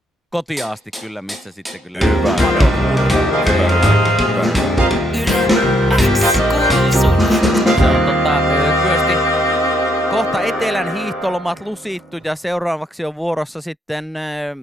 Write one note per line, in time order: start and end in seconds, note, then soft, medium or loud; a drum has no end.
0.57 closed hi-hat medium
0.93 closed hi-hat medium
1.29 closed hi-hat medium
1.65 closed hi-hat soft
2.01 2.37 D#2 medium
2.01 2.26 D#3 medium
2.01 2.26 G3 soft
2.01 2.22 A#3 soft
2.01 2.22 C4 soft
2.01 2.27 C4 medium
2.01 2.22 F4 medium
2.01 2.27 F4 soft
2.01 2.22 G4 medium
2.01 kick soft
2.01 ride medium
2.24 snare soft
2.37 2.73 D2 medium
2.37 2.62 D#3 medium
2.37 2.63 G3 medium
2.37 2.60 A#3 medium
2.37 2.63 C4 medium
2.37 2.60 F4 medium
2.37 2.64 F4 medium
2.37 2.60 G4 medium
2.37 2.60 C5 medium
2.37 kick soft
2.37 hi-hat pedal medium
2.37 ride medium
2.60 2.95 G3 medium
2.60 2.94 D4 medium
2.60 2.94 D#4 medium
2.60 2.96 A#4 medium
2.60 kick medium
2.60 ride medium
2.73 3.09 C2 medium
2.73 2.98 C3 soft
2.73 2.98 F3 soft
2.73 2.99 A#3 soft
2.73 2.99 D#4 soft
2.96 3.09 G3 medium
2.96 3.09 D4 medium
2.96 3.08 D#4 medium
2.96 3.09 A#4 medium
2.96 ride soft
3.09 3.45 D#2 medium
3.09 3.35 C3 medium
3.09 3.32 D#3 medium
3.09 3.35 F3 medium
3.09 3.31 A#3 medium
3.09 3.35 A#3 medium
3.09 3.30 D4 medium
3.09 3.36 D#4 medium
3.09 3.31 G4 medium
3.09 kick soft
3.09 hi-hat pedal medium
3.09 ride medium
3.31 3.44 G3 medium
3.31 3.44 D4 medium
3.31 3.43 D#4 medium
3.31 3.42 G#4 medium
3.31 3.44 A#4 medium
3.31 3.42 C5 medium
3.31 3.42 D#5 medium
3.31 3.42 F5 medium
3.44 3.81 F2 medium
3.44 3.71 F2 soft
3.44 3.67 G#3 medium
3.44 3.66 D#4 medium
3.44 3.67 F4 medium
3.44 3.65 C5 medium
3.44 kick soft
3.44 ride medium
3.49 3.71 D#3 soft
3.49 3.72 G#3 soft
3.49 3.72 C4 soft
3.66 4.17 D#4 medium
3.66 4.40 G#4 medium
3.66 4.40 C5 medium
3.66 4.40 F5 loud
3.66 ride soft
3.82 4.06 F2 medium
3.82 4.17 G#2 medium
3.82 4.07 D#3 medium
3.82 4.07 G#3 medium
3.82 4.07 C4 medium
3.82 kick soft
3.82 hi-hat pedal medium
3.82 ride medium
4.05 ride soft
4.18 4.53 A#2 medium
4.18 4.43 A#2 soft
4.18 4.44 G#3 soft
4.18 4.44 D4 soft
4.18 4.44 G4 medium
4.18 kick soft
4.18 ride medium
4.42 snare soft
4.54 4.89 F2 medium
4.54 4.79 A#2 medium
4.54 4.79 G#3 medium
4.54 4.79 D4 medium
4.54 4.80 G4 medium
4.54 kick soft
4.54 hi-hat pedal medium
4.54 ride medium
4.77 4.89 A#3 medium
4.77 4.89 C4 medium
4.77 4.89 F4 medium
4.77 4.87 G4 medium
4.77 4.90 G4 medium
4.77 4.87 C5 medium
4.77 4.86 D#5 medium
4.77 4.87 F5 medium
4.77 kick soft
4.77 ride soft
4.90 5.25 D#2 medium
4.90 5.14 D#3 soft
4.90 5.15 G3 medium
4.90 5.15 C4 medium
4.90 5.16 F4 medium
4.90 kick soft
4.90 ride soft
5.26 5.47 D2 medium
5.26 5.50 D#3 medium
5.26 5.50 G3 medium
5.26 5.50 C4 medium
5.26 5.51 F4 medium
5.26 kick soft
5.26 hi-hat pedal medium
5.26 ride medium
5.31 5.50 A#3 medium
5.31 5.50 F4 medium
5.31 5.50 G4 medium
5.31 5.50 C5 medium
5.49 muted upright bass stroke soft
5.49 snare medium
5.49 ride medium
5.55 5.85 G3 medium
5.55 5.86 C4 medium
5.55 5.86 F4 medium
5.55 5.86 A#4 medium
5.62 5.97 C2 medium
5.62 5.86 D#3 soft
5.62 5.87 G3 medium
5.62 5.87 C4 soft
5.62 5.87 F4 soft
5.90 5.96 G3 medium
5.90 5.95 C4 medium
5.90 5.95 F4 medium
5.90 5.95 A#4 medium
5.98 6.19 G1 medium
5.98 6.22 D#3 medium
5.98 6.22 G3 medium
5.98 6.21 A#3 medium
5.98 6.23 C4 medium
5.98 6.23 F4 medium
5.98 6.21 G4 medium
5.98 kick soft
5.98 hi-hat pedal medium
5.98 ride medium
6.02 6.21 F3 medium
6.02 6.21 C4 medium
6.21 6.29 F4 medium
6.21 6.30 G4 medium
6.21 6.29 A#4 medium
6.21 6.30 C5 medium
6.21 6.29 C5 medium
6.21 6.30 D#5 medium
6.21 6.30 F5 medium
6.21 6.30 G5 medium
6.21 muted upright bass stroke soft
6.21 ride soft
6.34 6.69 A#1 medium
6.34 6.58 D#3 soft
6.34 6.58 G3 soft
6.34 6.59 C4 soft
6.34 6.57 C4 medium
6.34 6.59 F4 soft
6.34 6.57 G4 medium
6.34 6.57 A#4 medium
6.34 6.57 D#5 medium
6.34 kick soft
6.34 ride medium
6.59 6.71 F4 medium
6.59 6.70 A#4 medium
6.59 6.71 C5 medium
6.59 6.71 G5 loud
6.70 7.05 C2 medium
6.70 6.94 D#3 medium
6.70 6.94 G3 medium
6.70 6.92 C4 medium
6.70 6.95 C4 medium
6.70 6.95 F4 medium
6.70 6.92 G4 medium
6.70 6.91 A#4 medium
6.70 6.92 F5 medium
6.70 kick soft
6.70 hi-hat pedal medium
6.70 ride medium
6.92 7.05 A#3 medium
6.92 7.05 C4 medium
6.92 7.66 C4 medium
6.92 7.05 F4 medium
6.92 7.05 G4 medium
6.92 7.66 G4 medium
6.92 7.66 A#4 medium
6.92 7.66 D#5 medium
6.92 ride soft
7.06 7.27 F2 medium
7.06 7.30 D#3 soft
7.06 7.31 G3 soft
7.06 7.31 C4 soft
7.06 7.31 F4 soft
7.18 snare medium
7.30 muted upright bass stroke soft
7.30 snare medium
7.42 7.76 D2 medium
7.42 7.66 D#3 medium
7.42 7.66 G3 medium
7.42 7.66 C4 medium
7.42 7.66 F4 medium
7.42 snare medium
7.42 hi-hat pedal medium
7.53 snare medium
7.65 7.74 G4 medium
7.65 7.74 C5 medium
7.65 7.74 D#5 medium
7.65 7.74 F5 medium
7.65 snare medium
7.75 12.15 D#2 medium
7.75 12.11 D#2 medium
7.75 12.14 D#3 medium
7.75 12.16 D#3 soft
7.75 11.46 G4 medium
7.75 11.46 F5 loud
7.75 kick soft
7.75 crash medium
7.79 12.16 G3 medium
7.79 12.16 C4 soft
7.79 11.42 C4 medium
7.79 12.18 C4 medium
7.79 12.17 F4 medium
7.79 11.42 G4 medium
7.79 12.17 G4 medium
7.79 11.42 A#4 medium
7.79 11.46 C5 medium
7.79 11.46 D#5 medium
7.79 11.42 D#5 medium
7.86 12.20 F4 medium
8.00 cymbal swell soft